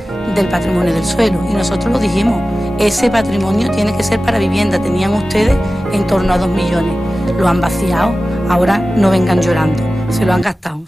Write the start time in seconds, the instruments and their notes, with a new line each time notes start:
Already playing: upright piano C3 A3 C4 A4
0.08 double bass A#1, upright piano A#2 A#4, analog synth pad G#3 F4 C#5, cello G#3, violin D#4
0.35 upright piano F3
0.45 cello A#3
0.58 upright piano G#3
0.82 upright piano F3 C#5, cello G#3, violin C#4
1.08 upright piano G#3
1.18 cello F#3
1.31 upright piano F3
1.53 upright piano A#2 D#5, cello F3
1.80 upright piano G#3
1.90 cello A#3
2.04 upright piano F3
2.26 cello G#3, upright piano G#3 F5
2.51 upright piano F3
2.74 upright piano G#3
2.97 double bass F#1, upright piano F#2 F#5, cello F#3, violin C#4, analog synth pad F#4
3.22 upright piano C#3
3.46 upright piano G#3
3.69 upright piano C#3 D#5, violin C#4
3.94 upright piano G#3
4.18 upright piano C#3
4.40 upright piano F#2 C#5, cello A#3
4.65 upright piano G#3
4.78 cello G#3
4.88 upright piano C#3
5.12 cello F#3, upright piano G#3, violin D#4
5.37 upright piano C#3
5.50 violin C#4, upright piano A#4
5.60 upright piano G#3
5.83 double bass A#1, upright piano A#2 G#4, cello F3, analog synth pad F3 C#4 F4, violin C#4
6.09 upright piano A#3
6.20 cello F3
6.32 upright piano F3
6.55 cello G#3, upright piano A#3 C5, violin D#4
6.78 upright piano F3
6.90 violin C#4
7.04 upright piano A#3
7.24 upright piano A#2 C#5, cello A#3, violin C#4
7.50 upright piano F3
7.60 cello A#3
7.73 upright piano A#3
7.95 upright piano F3 D#5, cello G#3
8.20 upright piano A#3
8.43 upright piano F3
8.66 double bass A1, upright piano A2 F5, cello A3, violin C4, analog synth pad A4
8.90 upright piano A3
9.02 cello F3
9.13 upright piano F3
9.37 cello F3, upright piano A3 C#5
9.61 upright piano F3
9.73 cello A3
9.84 upright piano A3
10.08 upright piano A2 C5, cello A3, violin C4
10.31 upright piano F3